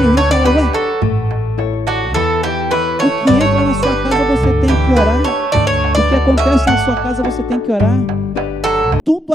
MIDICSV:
0, 0, Header, 1, 6, 480
1, 0, Start_track
1, 0, Tempo, 564972
1, 866, Time_signature, 4, 2, 24, 8
1, 7646, End_track
2, 0, Start_track
2, 0, Title_t, "Bouzouki"
2, 0, Program_c, 0, 25
2, 0, Note_on_c, 0, 71, 95
2, 142, Note_off_c, 0, 71, 0
2, 146, Note_on_c, 0, 73, 90
2, 260, Note_off_c, 0, 73, 0
2, 263, Note_on_c, 0, 74, 107
2, 375, Note_off_c, 0, 74, 0
2, 387, Note_on_c, 0, 71, 78
2, 609, Note_off_c, 0, 71, 0
2, 632, Note_on_c, 0, 69, 66
2, 853, Note_off_c, 0, 69, 0
2, 1593, Note_on_c, 0, 66, 69
2, 1818, Note_off_c, 0, 66, 0
2, 1821, Note_on_c, 0, 69, 82
2, 2050, Note_off_c, 0, 69, 0
2, 2068, Note_on_c, 0, 67, 75
2, 2294, Note_off_c, 0, 67, 0
2, 2304, Note_on_c, 0, 71, 79
2, 2543, Note_off_c, 0, 71, 0
2, 2546, Note_on_c, 0, 73, 83
2, 2773, Note_off_c, 0, 73, 0
2, 2781, Note_on_c, 0, 74, 88
2, 2891, Note_off_c, 0, 74, 0
2, 2895, Note_on_c, 0, 73, 85
2, 3239, Note_off_c, 0, 73, 0
2, 3251, Note_on_c, 0, 71, 77
2, 3486, Note_off_c, 0, 71, 0
2, 3495, Note_on_c, 0, 69, 81
2, 3951, Note_off_c, 0, 69, 0
2, 3977, Note_on_c, 0, 67, 75
2, 4220, Note_on_c, 0, 71, 80
2, 4233, Note_off_c, 0, 67, 0
2, 4450, Note_off_c, 0, 71, 0
2, 4455, Note_on_c, 0, 73, 80
2, 4688, Note_off_c, 0, 73, 0
2, 4691, Note_on_c, 0, 74, 85
2, 4814, Note_off_c, 0, 74, 0
2, 4817, Note_on_c, 0, 73, 88
2, 5049, Note_off_c, 0, 73, 0
2, 5053, Note_on_c, 0, 74, 101
2, 5396, Note_off_c, 0, 74, 0
2, 5417, Note_on_c, 0, 76, 87
2, 5646, Note_off_c, 0, 76, 0
2, 5669, Note_on_c, 0, 78, 89
2, 6114, Note_off_c, 0, 78, 0
2, 7338, Note_on_c, 0, 69, 86
2, 7561, Note_off_c, 0, 69, 0
2, 7646, End_track
3, 0, Start_track
3, 0, Title_t, "Nylon-string guitar"
3, 0, Program_c, 1, 24
3, 0, Note_on_c, 1, 50, 70
3, 368, Note_off_c, 1, 50, 0
3, 377, Note_on_c, 1, 62, 47
3, 381, Note_on_c, 1, 67, 46
3, 383, Note_on_c, 1, 71, 56
3, 766, Note_off_c, 1, 62, 0
3, 767, Note_off_c, 1, 67, 0
3, 769, Note_off_c, 1, 71, 0
3, 863, Note_on_c, 1, 57, 73
3, 1332, Note_off_c, 1, 57, 0
3, 1339, Note_on_c, 1, 64, 49
3, 1344, Note_on_c, 1, 69, 44
3, 1350, Note_on_c, 1, 73, 48
3, 1729, Note_off_c, 1, 64, 0
3, 1731, Note_off_c, 1, 69, 0
3, 1736, Note_off_c, 1, 73, 0
3, 1830, Note_on_c, 1, 52, 65
3, 2298, Note_off_c, 1, 52, 0
3, 2314, Note_on_c, 1, 64, 44
3, 2317, Note_on_c, 1, 69, 47
3, 2321, Note_on_c, 1, 73, 55
3, 2699, Note_off_c, 1, 64, 0
3, 2700, Note_off_c, 1, 69, 0
3, 2703, Note_off_c, 1, 73, 0
3, 2798, Note_on_c, 1, 55, 72
3, 3262, Note_off_c, 1, 55, 0
3, 3279, Note_on_c, 1, 62, 45
3, 3281, Note_on_c, 1, 67, 41
3, 3285, Note_on_c, 1, 71, 49
3, 3662, Note_off_c, 1, 62, 0
3, 3662, Note_off_c, 1, 67, 0
3, 3664, Note_off_c, 1, 71, 0
3, 3767, Note_on_c, 1, 50, 66
3, 4227, Note_off_c, 1, 50, 0
3, 4234, Note_on_c, 1, 62, 48
3, 4241, Note_on_c, 1, 67, 46
3, 4247, Note_on_c, 1, 71, 55
3, 4618, Note_off_c, 1, 62, 0
3, 4622, Note_off_c, 1, 67, 0
3, 4625, Note_off_c, 1, 71, 0
3, 4713, Note_on_c, 1, 50, 72
3, 5178, Note_off_c, 1, 50, 0
3, 5195, Note_on_c, 1, 62, 44
3, 5199, Note_on_c, 1, 66, 46
3, 5200, Note_on_c, 1, 69, 56
3, 5578, Note_off_c, 1, 62, 0
3, 5578, Note_off_c, 1, 66, 0
3, 5580, Note_off_c, 1, 69, 0
3, 5670, Note_on_c, 1, 57, 64
3, 6134, Note_off_c, 1, 57, 0
3, 6144, Note_on_c, 1, 62, 44
3, 6145, Note_on_c, 1, 66, 45
3, 6150, Note_on_c, 1, 69, 56
3, 6528, Note_off_c, 1, 62, 0
3, 6528, Note_off_c, 1, 66, 0
3, 6531, Note_off_c, 1, 69, 0
3, 6622, Note_on_c, 1, 55, 70
3, 7086, Note_off_c, 1, 55, 0
3, 7097, Note_on_c, 1, 62, 50
3, 7101, Note_on_c, 1, 67, 44
3, 7103, Note_on_c, 1, 71, 49
3, 7480, Note_off_c, 1, 62, 0
3, 7482, Note_off_c, 1, 67, 0
3, 7484, Note_off_c, 1, 71, 0
3, 7585, Note_on_c, 1, 50, 65
3, 7646, Note_off_c, 1, 50, 0
3, 7646, End_track
4, 0, Start_track
4, 0, Title_t, "Bouzouki"
4, 0, Program_c, 2, 25
4, 0, Note_on_c, 2, 55, 75
4, 123, Note_off_c, 2, 55, 0
4, 151, Note_on_c, 2, 57, 80
4, 258, Note_off_c, 2, 57, 0
4, 276, Note_on_c, 2, 59, 79
4, 382, Note_off_c, 2, 59, 0
4, 386, Note_on_c, 2, 55, 80
4, 609, Note_off_c, 2, 55, 0
4, 632, Note_on_c, 2, 54, 56
4, 853, Note_off_c, 2, 54, 0
4, 1586, Note_on_c, 2, 50, 64
4, 1812, Note_off_c, 2, 50, 0
4, 1831, Note_on_c, 2, 52, 66
4, 2055, Note_off_c, 2, 52, 0
4, 2071, Note_on_c, 2, 52, 60
4, 2290, Note_off_c, 2, 52, 0
4, 2300, Note_on_c, 2, 52, 64
4, 2530, Note_off_c, 2, 52, 0
4, 2540, Note_on_c, 2, 57, 64
4, 2770, Note_off_c, 2, 57, 0
4, 2778, Note_on_c, 2, 59, 74
4, 2888, Note_off_c, 2, 59, 0
4, 2892, Note_on_c, 2, 57, 71
4, 3237, Note_off_c, 2, 57, 0
4, 3258, Note_on_c, 2, 55, 72
4, 3489, Note_off_c, 2, 55, 0
4, 3503, Note_on_c, 2, 50, 75
4, 3955, Note_off_c, 2, 50, 0
4, 3987, Note_on_c, 2, 52, 70
4, 4214, Note_off_c, 2, 52, 0
4, 4217, Note_on_c, 2, 55, 78
4, 4448, Note_off_c, 2, 55, 0
4, 4456, Note_on_c, 2, 57, 65
4, 4687, Note_off_c, 2, 57, 0
4, 4702, Note_on_c, 2, 57, 85
4, 4805, Note_off_c, 2, 57, 0
4, 4816, Note_on_c, 2, 57, 78
4, 5047, Note_off_c, 2, 57, 0
4, 5064, Note_on_c, 2, 59, 71
4, 5402, Note_off_c, 2, 59, 0
4, 5431, Note_on_c, 2, 61, 88
4, 5654, Note_off_c, 2, 61, 0
4, 5676, Note_on_c, 2, 62, 73
4, 6118, Note_off_c, 2, 62, 0
4, 7348, Note_on_c, 2, 54, 80
4, 7566, Note_off_c, 2, 54, 0
4, 7646, End_track
5, 0, Start_track
5, 0, Title_t, "Upright bass"
5, 0, Program_c, 3, 32
5, 0, Note_on_c, 3, 38, 97
5, 572, Note_off_c, 3, 38, 0
5, 866, Note_on_c, 3, 33, 87
5, 1828, Note_off_c, 3, 33, 0
5, 1828, Note_on_c, 3, 40, 91
5, 2503, Note_off_c, 3, 40, 0
5, 2795, Note_on_c, 3, 31, 84
5, 3749, Note_off_c, 3, 31, 0
5, 3749, Note_on_c, 3, 38, 96
5, 4423, Note_off_c, 3, 38, 0
5, 4712, Note_on_c, 3, 38, 88
5, 5668, Note_off_c, 3, 38, 0
5, 5668, Note_on_c, 3, 33, 96
5, 6337, Note_off_c, 3, 33, 0
5, 6624, Note_on_c, 3, 31, 83
5, 7572, Note_off_c, 3, 31, 0
5, 7572, Note_on_c, 3, 38, 91
5, 7646, Note_off_c, 3, 38, 0
5, 7646, End_track
6, 0, Start_track
6, 0, Title_t, "Darbuka"
6, 28, Note_on_c, 9, 63, 22
6, 113, Note_off_c, 9, 63, 0
6, 145, Note_on_c, 9, 63, 73
6, 230, Note_off_c, 9, 63, 0
6, 260, Note_on_c, 9, 63, 24
6, 345, Note_off_c, 9, 63, 0
6, 378, Note_on_c, 9, 63, 73
6, 463, Note_off_c, 9, 63, 0
6, 624, Note_on_c, 9, 63, 68
6, 709, Note_off_c, 9, 63, 0
6, 866, Note_on_c, 9, 64, 80
6, 951, Note_off_c, 9, 64, 0
6, 989, Note_on_c, 9, 63, 24
6, 1074, Note_off_c, 9, 63, 0
6, 1111, Note_on_c, 9, 63, 61
6, 1196, Note_off_c, 9, 63, 0
6, 1234, Note_on_c, 9, 63, 27
6, 1319, Note_off_c, 9, 63, 0
6, 1348, Note_on_c, 9, 63, 64
6, 1433, Note_off_c, 9, 63, 0
6, 1473, Note_on_c, 9, 63, 27
6, 1558, Note_off_c, 9, 63, 0
6, 1591, Note_on_c, 9, 63, 66
6, 1676, Note_off_c, 9, 63, 0
6, 1719, Note_on_c, 9, 63, 27
6, 1804, Note_off_c, 9, 63, 0
6, 1836, Note_on_c, 9, 63, 58
6, 1921, Note_off_c, 9, 63, 0
6, 1959, Note_on_c, 9, 63, 21
6, 2044, Note_off_c, 9, 63, 0
6, 2077, Note_on_c, 9, 63, 71
6, 2162, Note_off_c, 9, 63, 0
6, 2320, Note_on_c, 9, 63, 67
6, 2405, Note_off_c, 9, 63, 0
6, 2444, Note_on_c, 9, 63, 26
6, 2529, Note_off_c, 9, 63, 0
6, 2559, Note_on_c, 9, 63, 70
6, 2644, Note_off_c, 9, 63, 0
6, 2682, Note_on_c, 9, 63, 26
6, 2767, Note_off_c, 9, 63, 0
6, 2800, Note_on_c, 9, 64, 90
6, 2885, Note_off_c, 9, 64, 0
6, 3039, Note_on_c, 9, 63, 67
6, 3124, Note_off_c, 9, 63, 0
6, 3168, Note_on_c, 9, 63, 27
6, 3253, Note_off_c, 9, 63, 0
6, 3283, Note_on_c, 9, 63, 69
6, 3368, Note_off_c, 9, 63, 0
6, 3528, Note_on_c, 9, 63, 73
6, 3613, Note_off_c, 9, 63, 0
6, 3767, Note_on_c, 9, 63, 69
6, 3767, Note_on_c, 9, 64, 65
6, 3852, Note_off_c, 9, 63, 0
6, 3852, Note_off_c, 9, 64, 0
6, 3884, Note_on_c, 9, 63, 26
6, 3969, Note_off_c, 9, 63, 0
6, 4001, Note_on_c, 9, 63, 71
6, 4086, Note_off_c, 9, 63, 0
6, 4128, Note_on_c, 9, 63, 27
6, 4213, Note_off_c, 9, 63, 0
6, 4248, Note_on_c, 9, 63, 77
6, 4333, Note_off_c, 9, 63, 0
6, 4485, Note_on_c, 9, 63, 73
6, 4570, Note_off_c, 9, 63, 0
6, 4726, Note_on_c, 9, 64, 92
6, 4811, Note_off_c, 9, 64, 0
6, 4962, Note_on_c, 9, 63, 73
6, 5047, Note_off_c, 9, 63, 0
6, 5201, Note_on_c, 9, 63, 73
6, 5286, Note_off_c, 9, 63, 0
6, 5439, Note_on_c, 9, 63, 75
6, 5524, Note_off_c, 9, 63, 0
6, 5678, Note_on_c, 9, 63, 67
6, 5678, Note_on_c, 9, 64, 64
6, 5763, Note_off_c, 9, 63, 0
6, 5763, Note_off_c, 9, 64, 0
6, 5801, Note_on_c, 9, 63, 26
6, 5886, Note_off_c, 9, 63, 0
6, 5920, Note_on_c, 9, 63, 82
6, 6005, Note_off_c, 9, 63, 0
6, 6043, Note_on_c, 9, 63, 28
6, 6128, Note_off_c, 9, 63, 0
6, 6157, Note_on_c, 9, 63, 76
6, 6242, Note_off_c, 9, 63, 0
6, 6387, Note_on_c, 9, 63, 75
6, 6472, Note_off_c, 9, 63, 0
6, 6627, Note_on_c, 9, 64, 96
6, 6712, Note_off_c, 9, 64, 0
6, 6872, Note_on_c, 9, 63, 74
6, 6957, Note_off_c, 9, 63, 0
6, 6995, Note_on_c, 9, 63, 28
6, 7080, Note_off_c, 9, 63, 0
6, 7114, Note_on_c, 9, 63, 85
6, 7199, Note_off_c, 9, 63, 0
6, 7342, Note_on_c, 9, 63, 78
6, 7427, Note_off_c, 9, 63, 0
6, 7581, Note_on_c, 9, 63, 82
6, 7581, Note_on_c, 9, 64, 66
6, 7646, Note_off_c, 9, 63, 0
6, 7646, Note_off_c, 9, 64, 0
6, 7646, End_track
0, 0, End_of_file